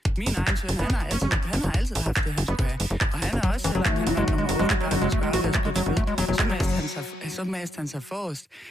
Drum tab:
CC |----------------|----------------|----------------|--------------x-|
HH |xxoxxxoxxxoxxxox|xxoxxxoxxxoxxxox|xxoxxxoxxxoxxxox|xxoxxxoxxxoxxx--|
CP |----x-------x---|----x-------x---|----x-------x---|----x-------x---|
BD |o---o---o---o---|o---o---o---o---|o---o---o---o---|o---o---o---o-o-|

CC |----------------|
HH |----------------|
CP |----------------|
BD |----------------|